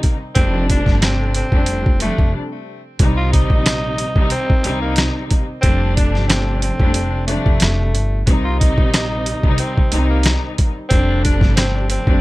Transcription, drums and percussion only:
0.03 kick, closed hi-hat
0.35 kick, closed hi-hat
0.70 kick, closed hi-hat
0.86 kick, snare
1.02 cross-stick, snare, closed hi-hat
1.34 closed hi-hat
1.52 kick
1.66 closed hi-hat
1.86 kick
2.00 closed hi-hat
2.18 kick
2.99 kick, closed hi-hat
3.33 kick, closed hi-hat
3.50 kick
3.66 cross-stick, snare, closed hi-hat
3.98 closed hi-hat
4.16 kick
4.30 closed hi-hat
4.50 kick
4.64 closed hi-hat
4.96 cross-stick, snare, closed hi-hat
5.31 kick, closed hi-hat
5.63 kick, closed hi-hat
5.97 kick, closed hi-hat
6.15 snare
6.30 cross-stick, snare, closed hi-hat
6.62 closed hi-hat
6.80 kick
6.94 closed hi-hat
7.28 closed hi-hat
7.46 kick
7.60 cross-stick, snare, closed hi-hat
7.95 closed hi-hat
8.27 kick, closed hi-hat
8.61 kick, closed hi-hat
8.78 kick
8.94 cross-stick, snare, closed hi-hat
9.26 closed hi-hat
9.43 kick
9.58 closed hi-hat
9.78 kick
9.92 closed hi-hat
10.23 cross-stick, snare, closed hi-hat
10.58 kick, closed hi-hat
10.91 kick, closed hi-hat
11.25 kick, closed hi-hat
11.41 kick, snare
11.57 cross-stick, snare, closed hi-hat
11.90 closed hi-hat
12.07 kick

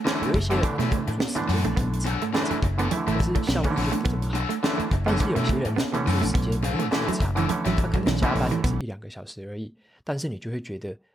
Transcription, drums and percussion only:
0.07 snare, high conga
0.23 closed hi-hat
0.34 kick, closed hi-hat
0.51 closed hi-hat
0.63 kick, closed hi-hat
0.80 snare, closed hi-hat
0.91 kick, closed hi-hat, muted conga
1.07 closed hi-hat
1.20 snare, high conga
1.36 closed hi-hat, high conga
1.49 open hi-hat
1.64 closed hi-hat, high conga
1.77 kick, closed hi-hat
1.93 closed hi-hat
2.05 closed hi-hat, muted conga
2.21 closed hi-hat
2.34 snare, high conga
2.51 closed hi-hat
2.62 kick, closed hi-hat, muted conga
2.79 closed hi-hat
2.91 closed hi-hat, low conga
3.07 closed hi-hat
3.19 kick, closed hi-hat, muted conga
3.35 kick, closed hi-hat
3.49 snare, high conga
3.64 kick, closed hi-hat, high conga
3.77 open hi-hat
3.92 closed hi-hat, high conga
4.05 kick, closed hi-hat
4.22 closed hi-hat
4.35 closed hi-hat, muted conga
4.50 closed hi-hat
4.64 snare, high conga
4.79 closed hi-hat
4.91 kick, closed hi-hat, muted conga
5.08 closed hi-hat
5.20 kick, closed hi-hat
5.36 closed hi-hat
5.48 kick, closed hi-hat, muted conga
5.65 closed hi-hat
5.77 snare, high conga
5.94 closed hi-hat, high conga
6.07 open hi-hat
6.21 closed hi-hat, high conga
6.35 kick, closed hi-hat
6.52 closed hi-hat
6.62 closed hi-hat, muted conga
6.79 closed hi-hat
6.92 snare, high conga
7.08 closed hi-hat
7.20 kick, closed hi-hat, muted conga
7.37 closed hi-hat
7.49 closed hi-hat, low conga
7.65 snare, closed hi-hat
7.77 kick, closed hi-hat, muted conga
7.93 kick, closed hi-hat
8.06 snare, high conga
8.22 kick, closed hi-hat, high conga
8.35 open hi-hat
8.50 closed hi-hat, high conga
8.64 kick, closed hi-hat

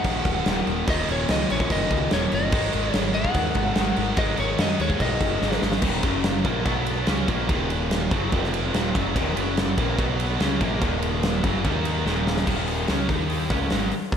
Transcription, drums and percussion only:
0.04 kick, crash
0.25 kick, crash
0.46 snare, crash
0.67 crash
0.88 kick, crash
1.08 crash
1.29 snare, crash
1.50 crash
1.60 kick
1.70 kick, crash
1.91 kick, crash
2.11 snare, crash
2.32 crash
2.52 kick, crash
2.73 crash
2.94 snare, crash
3.14 crash
3.25 kick
3.34 kick, crash
3.55 kick, crash
3.75 snare, crash
3.96 crash
4.17 kick, crash
4.37 crash
4.58 snare, crash
4.80 crash
4.90 kick
5.00 kick, crash
5.21 kick, crash
5.42 snare
5.52 snare
5.62 snare
5.72 snare
5.82 kick, crash
6.03 kick, ride
6.24 snare, ride
6.45 kick, ride
6.66 kick, ride
6.86 ride
7.07 snare, ride
7.28 kick, ride
7.49 kick, ride
7.70 ride
7.91 snare, ride
8.11 kick, ride
8.32 kick, ride
8.44 snare
8.54 ride
8.74 snare, ride
8.95 kick, ride
9.16 kick, ride
9.37 ride
9.57 snare, ride
9.78 kick, ride
9.99 kick, ride
10.20 ride
10.40 snare, ride
10.61 kick, ride
10.81 kick, ride
11.02 ride
11.23 snare, ride
11.44 kick, ride
11.65 kick, ride
11.85 ride
12.06 snare
12.27 snare
12.37 snare
12.47 kick, crash
12.68 open hi-hat
12.88 snare, open hi-hat
13.09 kick, open hi-hat
13.30 open hi-hat
13.50 kick, open hi-hat
13.70 snare, open hi-hat
13.92 open hi-hat
14.12 kick, open hi-hat

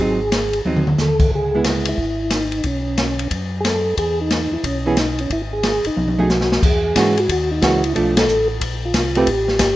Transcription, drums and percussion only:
0.32 snare, hi-hat pedal, ride
0.53 ride
0.66 high tom
0.76 mid tom
0.87 mid tom
0.98 snare, hi-hat pedal
1.20 kick, crash
1.31 kick
1.64 snare, hi-hat pedal, ride
1.85 ride
1.98 kick
2.30 snare, hi-hat pedal, ride
2.52 ride
2.64 kick, ride
2.98 snare, hi-hat pedal, ride
3.19 ride
3.31 kick, ride
3.65 snare, hi-hat pedal, ride
3.97 kick, ride
4.31 snare, hi-hat pedal, ride
4.64 kick, ride
4.97 snare, hi-hat pedal, ride
5.19 ride
5.30 kick, ride
5.63 snare, hi-hat pedal, ride
5.85 ride
5.97 high tom
6.08 high tom
6.19 high tom
6.30 snare, hi-hat pedal
6.41 snare
6.52 snare
6.63 kick, crash
6.96 kick, snare, hi-hat pedal, ride
7.17 ride
7.29 kick, ride
7.62 kick, snare, hi-hat pedal, ride
7.84 ride
7.95 kick, ride
8.17 snare, ride
8.28 hi-hat pedal
8.61 kick, ride
8.94 kick, snare, hi-hat pedal, ride
9.15 ride
9.27 kick, ride
9.48 snare
9.59 kick, snare, hi-hat pedal, ride

